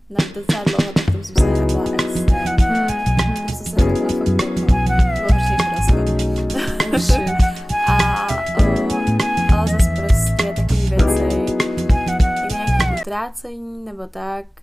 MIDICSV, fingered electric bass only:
0, 0, Header, 1, 3, 480
1, 0, Start_track
1, 0, Key_signature, 4, "minor"
1, 0, Tempo, 601202
1, 1103, Time_signature, 4, 2, 24, 8
1, 10403, End_track
2, 0, Start_track
2, 0, Title_t, "Fingered electric bass"
2, 0, Program_c, 0, 33
2, 1107, Note_on_c, 0, 37, 88
2, 1402, Note_off_c, 0, 37, 0
2, 2447, Note_on_c, 0, 35, 73
2, 2633, Note_off_c, 0, 35, 0
2, 3027, Note_on_c, 0, 30, 97
2, 3135, Note_off_c, 0, 30, 0
2, 3408, Note_on_c, 0, 42, 79
2, 3485, Note_off_c, 0, 42, 0
2, 3742, Note_on_c, 0, 35, 79
2, 4118, Note_off_c, 0, 35, 0
2, 4231, Note_on_c, 0, 35, 84
2, 4416, Note_off_c, 0, 35, 0
2, 4617, Note_on_c, 0, 32, 75
2, 4690, Note_off_c, 0, 32, 0
2, 4706, Note_on_c, 0, 35, 73
2, 5190, Note_off_c, 0, 35, 0
2, 6293, Note_on_c, 0, 35, 75
2, 6476, Note_off_c, 0, 35, 0
2, 6865, Note_on_c, 0, 33, 98
2, 6973, Note_off_c, 0, 33, 0
2, 7246, Note_on_c, 0, 45, 79
2, 7323, Note_off_c, 0, 45, 0
2, 7581, Note_on_c, 0, 40, 82
2, 8066, Note_on_c, 0, 33, 78
2, 8078, Note_off_c, 0, 40, 0
2, 8252, Note_off_c, 0, 33, 0
2, 8442, Note_on_c, 0, 33, 74
2, 8520, Note_off_c, 0, 33, 0
2, 8544, Note_on_c, 0, 35, 78
2, 8781, Note_off_c, 0, 35, 0
2, 8781, Note_on_c, 0, 37, 78
2, 9078, Note_off_c, 0, 37, 0
2, 10121, Note_on_c, 0, 35, 77
2, 10308, Note_off_c, 0, 35, 0
2, 10403, End_track
3, 0, Start_track
3, 0, Title_t, "Muted fingered electric bass strokes"
3, 1485, Note_on_c, 9, 29, 37
3, 1565, Note_off_c, 9, 29, 0
3, 2311, Note_on_c, 9, 29, 43
3, 2391, Note_off_c, 9, 29, 0
3, 3270, Note_on_c, 9, 29, 47
3, 3350, Note_off_c, 9, 29, 0
3, 5331, Note_on_c, 9, 29, 38
3, 5410, Note_off_c, 9, 29, 0
3, 6150, Note_on_c, 9, 29, 46
3, 6230, Note_off_c, 9, 29, 0
3, 7110, Note_on_c, 9, 29, 43
3, 7190, Note_off_c, 9, 29, 0
3, 9165, Note_on_c, 9, 29, 37
3, 9245, Note_off_c, 9, 29, 0
3, 9984, Note_on_c, 9, 29, 43
3, 10064, Note_off_c, 9, 29, 0
3, 10403, End_track
0, 0, End_of_file